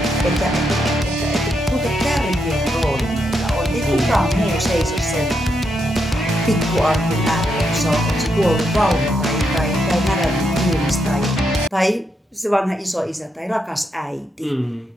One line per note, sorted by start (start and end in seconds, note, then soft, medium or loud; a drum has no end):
0.00 0.18 D1 medium
0.00 0.18 D2 loud
0.00 0.19 D2 medium
0.00 0.19 A2 medium
0.00 0.18 D3 loud
0.00 0.65 D4 loud
0.00 0.65 D5 medium
0.00 open hi-hat medium
0.05 snare loud
0.20 0.35 D1 medium
0.20 0.34 D2 medium
0.20 0.35 A2 loud
0.20 0.36 D3 loud
0.20 kick loud
0.36 0.51 D1 medium
0.36 0.52 D2 medium
0.36 0.52 A2 medium
0.36 0.51 D3 medium
0.36 kick loud
0.36 snare medium
0.52 0.67 D1 medium
0.52 0.67 D2 medium
0.52 0.67 A2 loud
0.52 0.67 D3 loud
0.52 snare medium
0.68 0.99 D1 medium
0.68 0.85 D2 medium
0.68 0.85 A2 medium
0.68 0.84 D3 loud
0.68 snare loud
0.86 1.01 D2 medium
0.86 1.01 A2 medium
0.86 1.01 D3 loud
0.86 1.33 D4 loud
0.86 1.32 D5 medium
0.86 snare medium
1.02 1.13 D1 medium
1.02 kick loud
1.02 crash loud
1.18 1.30 D1 medium
1.18 open hi-hat medium
1.34 1.46 D1 medium
1.34 1.50 E3 medium
1.34 1.54 E4 medium
1.34 snare medium
1.34 open hi-hat medium
1.51 1.62 D1 medium
1.51 1.85 D4 medium
1.51 1.82 D5 medium
1.51 kick medium
1.67 1.79 D1 medium
1.67 kick loud
1.67 open hi-hat medium
1.83 1.94 D1 medium
1.83 2.15 F#3 medium
1.83 2.17 F#4 loud
1.83 open hi-hat medium
1.99 2.22 D1 medium
1.99 snare loud
1.99 open hi-hat medium
2.17 2.32 F#3 medium
2.17 2.35 F#4 loud
2.17 kick medium
2.33 2.44 D1 medium
2.33 2.49 E3 medium
2.33 2.52 E4 medium
2.33 kick loud
2.33 open hi-hat medium
2.50 2.61 D1 medium
2.50 2.68 D4 medium
2.50 2.66 D5 medium
2.50 open hi-hat medium
2.66 2.78 D1 medium
2.66 2.82 B3 medium
2.66 2.81 B4 medium
2.66 snare loud
2.66 open hi-hat medium
2.82 2.94 D1 medium
2.82 3.00 B3 medium
2.82 2.98 B4 medium
2.82 kick medium
2.82 open hi-hat medium
2.99 3.11 D1 medium
2.99 3.51 A3 medium
2.99 3.46 A4 medium
2.99 kick loud
2.99 open hi-hat medium
3.16 3.27 D1 medium
3.16 open hi-hat soft
3.33 3.44 D1 medium
3.33 snare loud
3.33 open hi-hat medium
3.49 3.60 D1 medium
3.49 3.99 D4 medium
3.49 3.95 D5 medium
3.49 kick medium
3.49 open hi-hat soft
3.66 3.77 D1 medium
3.66 kick loud
3.66 open hi-hat medium
3.82 3.93 D1 medium
3.82 open hi-hat medium
3.98 4.10 D1 medium
3.98 4.14 E3 medium
3.98 4.15 E4 medium
3.98 snare loud
3.98 open hi-hat medium
4.15 4.26 D1 medium
4.15 4.32 D4 medium
4.15 4.33 D5 medium
4.15 kick medium
4.15 open hi-hat medium
4.31 4.43 D1 medium
4.31 4.47 E3 medium
4.31 4.49 E4 medium
4.31 kick loud
4.31 open hi-hat medium
4.47 4.60 D1 medium
4.47 4.93 F#3 medium
4.47 4.99 F#4 loud
4.47 open hi-hat medium
4.65 4.87 D1 medium
4.65 snare loud
4.65 open hi-hat medium
4.81 kick medium
4.81 open hi-hat medium
4.97 5.09 D1 medium
4.97 5.12 E3 medium
4.97 5.14 E4 medium
4.97 kick loud
4.97 open hi-hat medium
5.13 5.25 D1 medium
5.13 5.31 D4 medium
5.13 5.29 D5 medium
5.13 open hi-hat medium
5.30 5.41 D1 medium
5.30 5.64 B3 medium
5.30 5.61 B4 medium
5.30 snare loud
5.30 open hi-hat medium
5.46 5.58 D1 medium
5.46 kick medium
5.46 open hi-hat medium
5.62 5.74 D1 medium
5.62 6.14 A3 medium
5.62 6.10 A4 medium
5.62 kick loud
5.62 open hi-hat medium
5.79 5.90 D1 medium
5.79 open hi-hat medium
5.95 6.07 D1 medium
5.95 snare loud
5.95 open hi-hat medium
6.12 6.23 A1 medium
6.12 6.58 E3 medium
6.12 6.63 E4 medium
6.12 kick medium
6.12 open hi-hat soft
6.27 6.39 A1 medium
6.27 6.43 A2 medium
6.27 6.44 E3 medium
6.27 6.45 A3 medium
6.27 open hi-hat medium
6.43 6.55 A1 medium
6.43 6.60 A2 medium
6.43 6.60 E3 medium
6.43 open hi-hat medium
6.60 6.72 A1 medium
6.60 6.76 A2 medium
6.60 6.76 E3 medium
6.60 6.77 F#3 medium
6.60 6.79 F#4 medium
6.60 snare loud
6.60 open hi-hat medium
6.77 6.89 A1 medium
6.77 6.93 A2 medium
6.77 7.08 E3 medium
6.77 6.93 E3 medium
6.77 6.94 A3 medium
6.77 7.12 E4 medium
6.77 kick medium
6.77 open hi-hat medium
6.94 7.06 A1 medium
6.94 7.09 A2 medium
6.94 7.09 E3 medium
6.94 kick loud
6.94 open hi-hat medium
7.10 7.22 A1 medium
7.10 7.25 A2 medium
7.10 7.26 E3 medium
7.10 7.57 F#3 medium
7.10 7.62 F#4 medium
7.10 open hi-hat medium
7.26 7.49 A1 medium
7.26 7.42 A2 medium
7.26 7.42 E3 medium
7.26 snare loud
7.26 open hi-hat medium
7.43 7.60 A2 medium
7.43 7.59 E3 medium
7.43 7.60 A3 medium
7.43 kick medium
7.43 open hi-hat medium
7.60 7.72 A1 medium
7.60 7.75 A2 medium
7.60 7.76 E3 medium
7.60 7.76 A3 medium
7.60 7.76 E4 medium
7.60 kick loud
7.60 open hi-hat medium
7.76 7.88 A1 medium
7.76 7.91 A2 medium
7.76 7.92 E3 medium
7.76 7.94 D4 medium
7.76 7.92 D5 medium
7.76 open hi-hat medium
7.92 8.05 A1 medium
7.92 8.07 A2 medium
7.92 8.07 E3 medium
7.92 8.27 B3 medium
7.92 8.25 B4 medium
7.92 snare loud
7.92 open hi-hat medium
8.08 8.21 A1 medium
8.08 8.24 A2 medium
8.08 8.24 E3 medium
8.08 8.24 A3 loud
8.08 kick medium
8.08 open hi-hat medium
8.25 8.38 A1 medium
8.25 8.40 A2 medium
8.25 8.40 E3 medium
8.25 8.77 A3 medium
8.25 8.73 A4 medium
8.25 kick loud
8.25 open hi-hat medium
8.42 8.54 A1 medium
8.42 8.57 A2 medium
8.42 8.57 E3 medium
8.42 open hi-hat soft
8.58 8.70 A1 medium
8.58 8.73 A2 medium
8.58 8.73 E3 medium
8.58 snare loud
8.58 open hi-hat medium
8.74 8.86 A1 medium
8.74 8.90 A2 medium
8.74 8.90 E3 medium
8.74 8.91 A3 medium
8.74 9.06 D4 medium
8.74 9.06 D5 medium
8.74 kick medium
8.74 open hi-hat soft
8.91 9.03 C2 medium
8.91 9.06 C3 medium
8.91 9.07 G3 medium
8.91 9.07 C4 medium
8.91 kick loud
8.91 open hi-hat medium
9.07 9.19 C2 medium
9.07 9.22 C3 medium
9.07 9.22 G3 medium
9.07 open hi-hat soft
9.23 9.35 C2 medium
9.23 9.38 C3 medium
9.23 9.40 E3 medium
9.23 9.38 G3 medium
9.23 9.39 E4 medium
9.23 snare loud
9.23 open hi-hat medium
9.39 9.52 C2 medium
9.39 9.56 C3 medium
9.39 9.56 G3 medium
9.39 9.56 C4 medium
9.39 9.71 D4 medium
9.39 9.72 D5 medium
9.39 kick medium
9.39 open hi-hat soft
9.57 9.69 C2 medium
9.57 9.72 C3 medium
9.57 9.72 G3 medium
9.57 kick loud
9.57 open hi-hat medium
9.73 9.85 C2 medium
9.73 9.89 C3 medium
9.73 10.05 E3 medium
9.73 9.89 G3 medium
9.73 10.05 E4 medium
9.73 open hi-hat medium
9.90 10.13 C2 medium
9.90 10.05 C3 medium
9.90 10.05 G3 medium
9.90 snare loud
9.90 open hi-hat medium
10.06 10.22 C3 medium
10.06 11.18 E3 medium
10.06 10.22 G3 loud
10.06 10.22 C4 loud
10.06 11.17 E4 medium
10.06 kick medium
10.06 open hi-hat medium
10.24 10.35 C2 medium
10.24 10.39 C3 medium
10.24 10.39 G3 medium
10.24 10.39 C4 loud
10.24 kick loud
10.24 open hi-hat medium
10.39 10.51 C2 medium
10.39 10.55 C3 medium
10.39 10.55 G3 medium
10.39 open hi-hat medium
10.56 10.67 C2 medium
10.56 10.71 C3 medium
10.56 10.71 G3 medium
10.56 snare loud
10.56 open hi-hat medium
10.72 10.84 C2 medium
10.72 10.88 C3 medium
10.72 10.88 G3 medium
10.72 10.89 C4 medium
10.72 kick medium
10.72 open hi-hat medium
10.89 11.01 C2 medium
10.89 11.04 C3 medium
10.89 11.04 G3 medium
10.89 kick loud
10.89 open hi-hat medium
11.05 11.16 C2 medium
11.05 11.20 C3 medium
11.05 11.20 G3 medium
11.05 open hi-hat soft
11.21 11.32 C2 medium
11.21 11.36 C3 medium
11.21 11.37 G3 medium
11.21 snare medium
11.37 11.49 C2 medium
11.37 11.53 C3 medium
11.37 11.53 G3 medium
11.37 11.54 C4 medium
11.37 11.68 D4 medium
11.37 11.68 D5 medium
11.37 floor tom medium
11.53 11.68 D1 medium
11.53 11.68 D2 loud
11.53 11.68 A2 loud
11.53 11.68 D3 loud
11.53 kick loud
11.53 crash loud